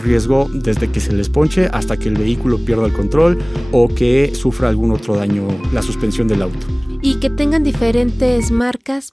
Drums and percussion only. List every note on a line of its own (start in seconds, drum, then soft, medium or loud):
0.06 kick loud
0.06 open hi-hat medium
0.25 closed hi-hat soft
0.41 open hi-hat medium
0.76 snare loud
0.76 open hi-hat medium
0.96 snare soft
1.10 kick medium
1.10 open hi-hat medium
1.45 open hi-hat medium
1.80 open hi-hat medium
2.15 snare loud
2.15 open hi-hat medium
2.35 snare soft
2.50 open hi-hat medium
2.70 snare soft
2.85 kick loud
2.85 open hi-hat medium
3.20 snare soft
3.20 open hi-hat medium
3.40 snare medium
3.55 snare loud
3.55 open hi-hat medium
3.90 kick medium
3.90 open hi-hat medium
4.24 open hi-hat medium
4.59 open hi-hat medium
4.95 snare medium
5.15 snare medium
5.30 snare medium
5.49 snare medium
5.64 kick loud
5.64 open hi-hat medium
5.64 crash loud
5.84 closed hi-hat soft
5.99 open hi-hat medium
6.34 snare loud
6.34 open hi-hat medium
6.54 snare soft
6.69 kick medium
6.69 open hi-hat medium
7.04 open hi-hat medium
7.39 open hi-hat medium
7.74 snare loud
7.74 open hi-hat medium
7.94 snare soft
8.08 open hi-hat medium
8.28 snare soft
8.43 kick loud
8.43 open hi-hat medium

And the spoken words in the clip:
riesgo desde que se les ponche hasta que el vehículo pierda el control o que sufra algún otro daño la suspensión del auto. Y que tengan diferentes marcas,